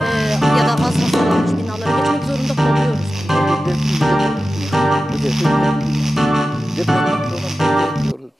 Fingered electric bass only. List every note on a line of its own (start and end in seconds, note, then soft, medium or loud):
0.06 0.63 D2 loud
0.78 1.06 F#2 loud
1.14 1.42 F#2 loud
1.50 2.07 G2 loud
2.22 2.50 D2 medium
2.58 2.86 D2 medium
2.93 3.51 G2 loud
3.66 3.94 D2 medium
4.02 4.30 D2 medium
4.38 4.95 G2 loud
5.09 5.38 D2 medium
5.45 5.74 D2 medium
5.81 6.38 D2 loud
6.52 6.81 A1 medium
6.88 7.17 A1 medium
7.24 7.81 G1 medium
7.95 8.12 D2 medium